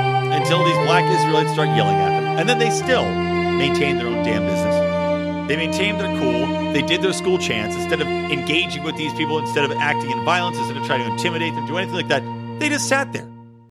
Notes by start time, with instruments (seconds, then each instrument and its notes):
Already playing: cello C3, violin G4 G5, viola G4
0.40 cello D#3, violin C5 C6, viola C5
0.79 violin A4 A5, viola A4
1.59 cello D#3, violin G4 G5, viola G4
2.81 cello F2, violin F4 F5, viola F4
4.11 cello F2, viola D4, violin D4 D5
5.50 cello F2, viola D#4, violin D#4 D#5
7.08 cello F2, viola F4, violin F4 F5
8.94 cello A#2, viola A#4, violin A#4 A#5